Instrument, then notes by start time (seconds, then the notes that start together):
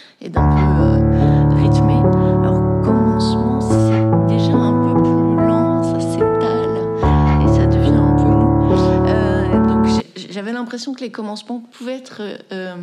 grand piano
0.36 D2
0.79 A2
1.21 D3
1.62 A2
2.04 F#3
2.87 A3
3.70 A2
4.13 E3
4.54 B3
4.95 E3
5.38 E4
6.21 A4
7.03 D2
7.45 A2
7.86 D3
8.28 A2
8.70 F#3
9.53 A3